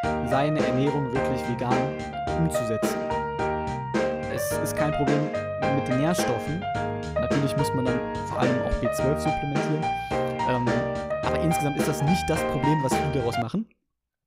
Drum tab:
HH |x-x-x-x-x-x-x-x-|x-x-x-x-x-x-x-x-|x-x-x-x-x-x-x-x-|x-x-x-x-x-x-x-x-|
SD |----oo-----oo---|----oo------o---|----oo-----oo---|----oo-----oo---|
BD |o-------o-----o-|o-----o-o-o---o-|o-------o-----o-|o-----o-o-o---o-|

HH |x-x-x-x-x-x-x-x-|x-x-x-x-x-x-x-o-|
SD |----oo-----oo---|----o------oo---|
BD |o-------o-----o-|o-----o-o-o---o-|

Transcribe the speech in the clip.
seine Ernährung wirklich vegan umzusetzen. Es ist kein Problem mit den Nährstoffen. Natürlich muss man dann vor allem auch B12 supplementieren. Ähm, aber insgesamt ist das nicht das Problem, was viele daraus machen.